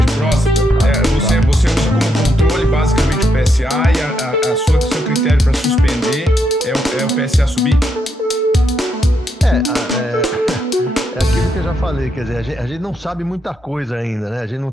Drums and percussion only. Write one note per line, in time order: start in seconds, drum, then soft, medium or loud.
0.08 snare loud
0.08 closed hi-hat medium
0.32 closed hi-hat medium
0.56 closed hi-hat medium
0.80 kick medium
0.80 closed hi-hat medium
0.94 closed hi-hat soft
1.04 snare loud
1.04 closed hi-hat medium
1.29 closed hi-hat medium
1.43 kick medium
1.53 kick loud
1.53 closed hi-hat medium
1.67 snare soft
1.77 snare loud
1.77 closed hi-hat medium
2.01 snare loud
2.01 closed hi-hat medium
2.15 snare soft
2.25 closed hi-hat medium
2.39 kick loud
2.50 snare loud
2.50 closed hi-hat medium
2.98 snare loud
2.98 closed hi-hat medium
3.12 closed hi-hat soft
3.22 closed hi-hat medium
3.46 kick loud
3.46 closed hi-hat medium
3.71 closed hi-hat medium
3.85 kick medium
3.95 snare loud
3.95 closed hi-hat medium
4.19 closed hi-hat medium
4.43 closed hi-hat medium
4.67 kick medium
4.67 closed hi-hat medium
4.81 closed hi-hat soft
4.91 snare loud
4.91 closed hi-hat medium
5.16 closed hi-hat medium
5.30 kick medium
5.40 kick loud
5.40 closed hi-hat medium
5.54 snare soft
5.64 closed hi-hat medium
5.78 kick loud
5.88 snare loud
5.88 closed hi-hat medium
6.02 snare medium
6.13 closed hi-hat medium
6.27 kick loud
6.37 closed hi-hat medium
6.51 closed hi-hat soft
6.61 closed hi-hat medium
6.75 snare medium
6.85 snare loud
6.85 closed hi-hat medium
6.99 closed hi-hat soft
7.09 closed hi-hat medium
7.34 kick loud
7.34 closed hi-hat medium
7.58 closed hi-hat medium
7.72 kick medium
7.82 snare loud
7.82 closed hi-hat medium
8.06 closed hi-hat medium
8.30 closed hi-hat medium
8.54 kick medium
8.54 closed hi-hat medium
8.69 closed hi-hat soft
8.79 snare loud
8.79 closed hi-hat medium
9.03 kick loud
9.03 closed hi-hat medium
9.27 closed hi-hat medium
9.41 kick loud
9.41 closed hi-hat medium
9.65 closed hi-hat medium
9.75 snare loud
9.75 closed hi-hat medium
9.89 snare soft
10.24 snare loud
10.24 closed hi-hat medium
10.48 snare loud
10.48 closed hi-hat medium
10.72 closed hi-hat medium
10.96 snare loud
10.96 closed hi-hat medium
11.21 kick loud
11.21 open hi-hat medium